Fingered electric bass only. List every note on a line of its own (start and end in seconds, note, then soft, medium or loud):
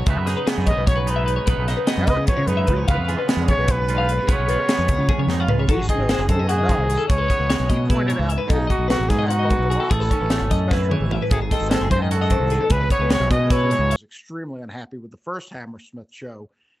0.07 0.15 C#2 loud
0.17 0.34 F#2 medium
0.58 0.68 F#2 medium
0.67 0.75 B1 medium
0.77 1.37 B1 medium
1.47 1.56 B1 loud
1.58 1.75 B1 medium
1.98 2.06 F#2 medium
2.08 2.16 C#2 medium
2.17 2.26 C#3 medium
2.38 2.46 C#3 medium
2.47 2.65 F#2 loud
2.68 2.85 C#2 medium
2.88 2.96 C#2 loud
2.97 3.14 F2 medium
3.37 3.50 F2 medium
3.48 3.57 B1 medium
3.58 4.18 B1 medium
4.28 4.37 B1 medium
4.39 4.56 B1 medium
4.79 4.87 F2 medium
4.88 4.97 C#2 loud
4.98 5.07 C#3 medium
5.18 5.27 C#3 medium
5.27 5.45 F2 medium
5.48 5.66 C#2 medium
5.68 5.86 G#1 medium
5.98 6.16 G#1 medium
6.19 6.28 F#1 medium
6.29 6.72 F#2 medium
6.78 6.96 C2 medium
7.10 7.27 C#2 medium
7.39 7.57 C#2 medium
7.60 7.68 B1 medium
7.70 8.13 B2 medium
8.19 8.37 C#2 medium
8.50 8.67 B1 medium
8.78 8.96 B1 medium
9.00 9.09 A1 medium
9.10 9.53 G#2 loud
9.59 9.77 B1 medium
9.91 10.08 A1 loud
10.21 10.38 A1 medium
10.41 10.49 G#1 medium
10.51 10.94 F#2 loud
11.01 11.18 A1 medium
11.31 11.48 G#1 loud
11.61 11.78 G#1 medium
11.81 11.90 F#1 medium
11.90 12.34 F#2 loud
12.40 12.58 C2 medium
12.70 12.88 C#2 loud
12.99 13.17 C#2 medium
13.20 13.29 B1 medium
13.30 13.74 B2 loud
13.79 13.96 C#2 loud